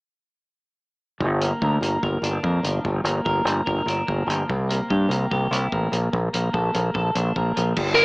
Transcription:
1.20 G1 G2, kick
1.41 A#3, closed hi-hat
1.62 D2 A#4, kick
1.81 G1 A#3, closed hi-hat
2.03 G1 A#4, kick
2.22 G1 D4, closed hi-hat
2.44 F2 A#3, kick
2.63 G1 F3, closed hi-hat
2.84 G1 G2, kick
3.04 G1 A#3, closed hi-hat
3.25 G1 A#4, kick
3.45 G1 A#3, closed hi-hat
3.66 G1 A#4, kick
3.86 G1 D4, closed hi-hat
4.07 G1 A#3, kick
4.27 G1 F3, closed hi-hat
4.49 C2 C3, kick
4.69 A#3, closed hi-hat
4.90 G2 G4, kick
5.09 C2 A#3, closed hi-hat
5.31 C2 G4, kick
5.51 C2 E4, closed hi-hat
5.72 A1 A#3, kick
5.92 A#1 A#2, closed hi-hat
6.12 A#1 A#2, kick
6.33 A#1 A#3, closed hi-hat
6.53 A#1 A4, kick
6.74 A#1 A#3, closed hi-hat
6.94 A#1 A4, kick
7.15 A#1 D4, closed hi-hat
7.36 A#1 A#3, kick
7.56 A#1 F3, closed hi-hat
7.76 G1 G2, kick, crash
7.95 D3 A#4, closed hi-hat

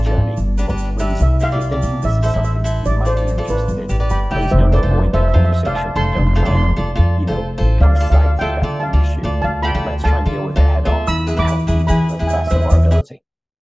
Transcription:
Already playing: A1 D6
0.06 F4 A4 D5
0.17 A2
0.37 G1, shaker
0.58 D4 G4 B4, shaker
0.69 G1 D4 G4 B4, shaker
0.78 shaker
0.99 D4 G4 B4 E5, shaker
1.10 shaker
1.19 C2 E5, shaker
1.40 E4 G4 C5 F5, shaker
1.51 E4 G4 D5, shaker
1.61 shaker
1.72 D4 G4 D5
1.82 C3, shaker
2.02 A1 E5, shaker
2.22 E4 A4 C5 E5, shaker
2.34 A1 E4 A4 C5, shaker
2.44 E5, shaker
2.64 E4 A4 C5, shaker
2.85 A1 D5, shaker
3.05 F4 A4 C5 D5, shaker
3.17 F4 A4 D5, shaker
3.28 shaker
3.38 F4 A4 D5
3.47 A1 B4, shaker
3.59 shaker
3.68 G1, shaker
3.89 A1 G4 B4 D5, shaker
4.00 G4 B4 D5, shaker
4.10 G1 G5 B5, shaker
4.31 F1 G4 B4 D5 E5 G5
4.42 shaker
4.51 F1 C5 E5
4.72 F4 A4 B4 C5 D5
4.83 F1 F4 A4 C5
5.13 F1 F4 A4 C5 E5
5.23 E5
5.28 E5
5.34 F2 F4 A4 C5 E5
5.45 E5
5.53 E5
5.65 F1 F4 A4 C5 D5 F5
5.75 F5 A5
5.95 F1 F4 A4 C5 A5 C6
6.05 C6
6.12 C6
6.16 F1 C6
6.27 C6
6.34 F4 A4 C5 C6
6.42 F4 A4 D5 C6
6.47 F1 C6
6.55 C6
6.63 C6
6.76 F1 F4 A4 D5
6.95 F2 F4 A4 D5
7.27 F1 F4 A4 C5
7.58 A1 F4 A4 C5
7.80 D2 D5 F5
7.89 F5
7.95 F5
8.00 F4 A4 D5 F5
8.10 D2 F4 A4 D5 F5
8.18 F5
8.26 F5
8.39 D2 F4 A4 E5 F5 G5
8.62 D3 F4 A4 D5
8.80 F5 A5
8.93 D2 F4 A4 D5
9.23 D2 F4 A4 D5
9.42 D2 F5 A5
9.62 F4 A4 D5 G5 B5
9.75 D2 F4 A4 D5
10.04 D2 F4 A4 D5 F5 A5
10.26 D3 F4 A4 D5
10.56 D2 F4 A4 D5
10.85 D2 F4 A4 E5
11.07 E2 B5 E6, shaker
11.18 shaker
11.27 E4 G#4 B4, shaker
11.37 E2 E4 G#4 B4 B5 D6
11.48 shaker
11.59 shaker
11.67 E2 E4 G#4 B4, shaker
11.79 shaker
11.87 E3 E4 G#4 B4 G#5 B5, shaker
12.09 shaker
12.19 E2 E4 G#4 B4, shaker
12.27 E5 G#5, shaker
12.47 E4 G#4 B4 C5 E5, shaker
12.52 E2
12.56 E5
12.61 E5, shaker
12.70 E2 E5, shaker
12.78 E5, shaker
12.85 E5
12.91 E4 G#4 B4 E5, shaker

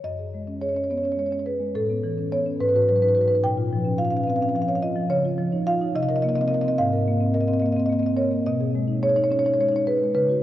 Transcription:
0.04 F#2 D#5
0.19 G#4
0.34 G#3
0.47 C#4
0.61 G#4 C#5
0.69 C#5
0.75 C#4 C#5
0.84 C#5
0.90 B3 C#5
0.98 C#5
1.04 C#4 C#5
1.12 C#5
1.17 G#3 C#5
1.26 C#5
1.31 C#4 C#5
1.40 C#5
1.46 G#4 B4
1.60 G#3
1.75 A2 A4
1.90 B3
2.03 E3
2.18 C#4
2.32 B3 C#5
2.46 C#4
2.60 G#2 B4
2.69 B4
2.74 F#4 B4
2.82 B4
2.88 F#3 B4
2.96 B4
3.02 D#4 B4
3.08 B4
3.15 F#4 B4
3.21 B4
3.28 D#4 B4
3.35 B4
3.44 A#2 G5
3.57 F4
3.73 F3
3.85 C#4
3.98 F4 F5
4.05 F5
4.10 C#4 F5
4.17 F5
4.24 C4 F5
4.30 F5
4.36 F5
4.41 C#4 F5
4.49 F5
4.55 F3 F5
4.62 F5
4.68 C#5 F5
4.75 F5
4.82 F4 D#5
4.96 F3
5.10 C#3 C#5
5.25 F4
5.38 F3
5.52 D#4
5.67 F4 F5
5.81 D#4
5.95 C3 D#5
6.03 D#5
6.09 A#4 D#5
6.16 D#5
6.22 A#3 D#5
6.29 D#5
6.36 C4 D#5
6.41 D#5
6.48 A#4 D#5
6.54 D#5
6.61 C4 D#5
6.68 D#5
6.78 G#2 F5
6.93 A#4
7.08 A#3
7.21 C4
7.34 A#4 D#5
7.41 D#5
7.48 C4 D#5
7.54 D#5
7.60 A#3 D#5
7.66 D#5
7.73 D#5
7.77 C4 D#5
7.86 A#3 D#5
7.93 D#5
7.99 C4 D#5
8.06 D#5
8.17 A#4 C#5
8.31 A#3
8.46 B2 D#5
8.60 G#4
8.75 G#3
8.88 D#4
9.03 G#4 C#5
9.09 C#5
9.16 D#4 C#5
9.24 C#5
9.31 C#4 C#5
9.39 C#5
9.45 D#4 C#5
9.54 C#5
9.59 G#3 C#5
9.69 D#4 C#5
9.76 C#5
9.87 G#4 B4
10.02 G#3
10.15 C#3 B4
10.29 F#4

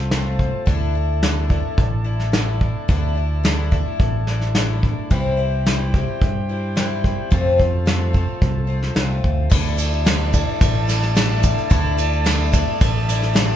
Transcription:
Already playing: C2 F3 A3 C4 F4 A4 C5 A5
0.11 F3 A3 C4 F4, snare, closed hi-hat
0.39 kick
0.66 D2 D3 A3 D4 E4 D5, kick, closed hi-hat
0.95 A3 D4 E4
1.22 D3 A3 D4 E4, snare, closed hi-hat
1.49 A3 D4 E4, kick
1.78 A1, kick, closed hi-hat
2.04 A3 D4 E4
2.20 snare
2.32 D3 A3 D4 E4, snare, closed hi-hat
2.61 kick
2.88 D2 D3 A3 D4 E4, kick, closed hi-hat
3.15 A3 D4 E4
3.43 D3 A3 D4 E4, snare, closed hi-hat
3.72 A3 D4 E4, kick
3.99 A1, kick, closed hi-hat
4.27 A3 D4 E4, snare
4.41 snare
4.55 D3 A3 D4 E4, snare, closed hi-hat
4.83 kick
5.10 C2 C3 E3 G3 C4 E4 G4 C5 G5, kick, closed hi-hat
5.37 G3 C4 E4
5.66 E3 G3 C4 E4, snare, closed hi-hat
5.94 G3 C4 E4, kick
6.21 G2, kick, closed hi-hat
6.49 G3 C4 E4
6.76 E3 G3 C4 E4, snare, closed hi-hat
7.04 kick
7.31 F2 C3 F3 A3 C4 F4 A4 A5, kick, closed hi-hat
7.58 F3 A3 C4 F4, kick
7.86 F3 A3 C4 F4, snare, closed hi-hat
8.13 F3 A3 C4 F4, kick
8.42 C2, kick, closed hi-hat
8.67 F3 A3 C4 F4
8.82 snare
8.95 C2 F3 A3 C4 F4, snare, closed hi-hat
9.24 D2, kick
9.50 D2 D3 A3 D4 E4 A4 D5 A5, kick, crash, shaker
9.77 A3 D4 E4, ride, shaker
9.93 shaker
10.05 D3 A3 D4 E4, snare, ride, shaker
10.33 A3 D4 E4, kick, ride, shaker
10.61 A1, kick, ride, shaker
10.87 A3 D4 E4, snare, ride, shaker
11.03 snare, shaker
11.15 D3 A3 D4 E4, snare, ride, shaker
11.43 kick, ride, shaker
11.58 shaker
11.69 D2 D3 A3 D4 E4, kick, ride, shaker
11.97 A3 D4 E4, ride, shaker
12.13 shaker
12.24 D3 A3 D4 E4, snare, ride, shaker
12.52 A3 D4 E4, kick, ride, shaker
12.81 A1, kick, ride, shaker
13.08 A3 D4 E4, snare, ride, shaker
13.22 snare, shaker
13.34 D3 A3 D4 E4, snare, ride, shaker

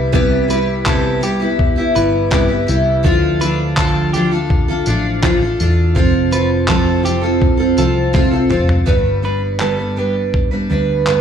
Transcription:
Already playing: C2 G3 B3 E4 G4
0.12 C3 G3 B3 E4 G4, kick
0.48 G3 B3 E4 G4 B4, tambourine
0.86 C3 G3 B3 E4 G4 A4, kick, clap
1.21 G3 B3 E4 G4, tambourine
1.40 B3 E4 G4
1.59 kick
1.76 B3 E4 G4
1.95 G1 G3 B3 E4 G4 B4, tambourine
2.31 C3 G3 B3 E4 G4, kick, clap
2.48 B3 E4 G4
2.67 C2 G3 B3 E4 G4, tambourine
3.03 D2 D3 F3 D4 F4 A4, kick
3.40 F3 D4 F4 A4 B4, tambourine
3.77 D3 F3 D4 F4 A4, kick, clap
4.13 F3 D4 F4 G4 A4, tambourine
4.31 D4 F4 A4
4.50 kick
4.68 D4 F4 A4
4.86 A1 F3 D4 F4 A4, tambourine
5.22 D3 F3 D4 F4 A4, kick, clap
5.41 D4 F4 A4
5.60 E2 D4 F4 A4, tambourine
5.95 F1 F3 C4 F4 A4, kick
6.31 F3 C4 F4 A4 B4, tambourine
6.67 F3 C4 F4 A4, kick, clap
7.03 F3 C4 F4 G4 A4, tambourine
7.21 C4 F4 A4
7.42 kick
7.57 C4 F4 A4
7.77 C2 F3 C4 F4 A4, tambourine
8.13 F3 C4 F4 A4, kick, snare
8.31 C4 F4 A4
8.49 F1 F3 C4 F4 A4, mid tom
8.69 floor tom
8.86 G1 G2 D3 G3 B3 D4 B4, kick
9.22 G3 B3 D4 B4
9.60 G2 D3 G3 B3 D4 A4 B4, clap
9.78 G3 B3 D4 B4
9.96 G3 B3 D4 G4 B4
10.34 kick
10.51 G3 B3 D4 B4
10.70 D2 G3 B3 D4 B4
11.07 G2 D3 G3 B3 D4 B4, clap

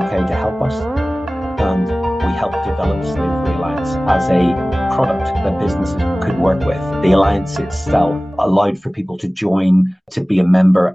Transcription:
Already playing: G3
0.00 E4 C5 E5 G5, bombo rim
0.17 E4 C5 G5, bombo low
0.27 C4
0.32 A3 A4 C5 F5, bombo low
0.64 A4 C5 F5, bombo low
0.79 D4 C5 F5, bombo low
0.96 A4 C5 F5, bombo low
1.27 C4 A4 C5 F5, bombo rim
1.42 C5 F5, bombo low
1.57 A#3 G4 A#4 D5 G5 A#5, bombo low
1.88 A#4 D5 G5 A#5, bombo low
2.03 A#4 D5 A#5, bombo low
2.20 G4 A#4 D5 G5 A#5, bombo low
2.52 A#4 D5 G5 A#5, bombo rim
2.66 A#4 D5 A#5, bombo low
2.83 D3 G3 A4 D5 F5, bombo low
3.01 A3
3.15 D3 C4 A4 D5 F5, bombo low
3.30 D5 F5, bombo low
3.45 D3 A4 D5 F5, bombo low
3.64 D4
3.76 D3 C4 A4 D5 F5, bombo rim
3.93 D5 F5, bombo low
4.08 C3 E4 G4 C5 E5 G5, bombo low
4.40 G3 E4 C5 E5 G5, bombo low
4.55 A3 E4 C5 G5, bombo low
4.71 C3 G3 E4 G4 C5 E5 G5, bombo low
5.03 G3 E4 C5 E5 G5, bombo rim
5.19 E4 C5 G5, bombo low
5.34 F2 A3 A4 C5 F5, bombo low
5.53 C4
5.65 C3 D4 A4 C5 F5, bombo low
5.82 C5 F5, bombo low
5.98 F2 C4 A4 C5 F5, bombo low
6.16 A3
6.30 C3 A3 A4 C5 F5, bombo rim
6.44 C5 F5, bombo low
6.60 D3 D4 A4 D5 F5, bombo low
6.92 A3 A4 D5 F5, bombo low
7.08 D5 F5, bombo low
7.23 D3 A4 D5 F5, bombo low
7.55 A3 A4 D5 F5, bombo rim
7.70 D5 F5, bombo low
7.86 D3 A3 D4 A4 D5 F5, bombo low

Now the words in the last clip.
UK to help us. And we helped develop Slave Free Alliance as a product that businesses could work with. The alliance itself allowed for people to join, to be a member,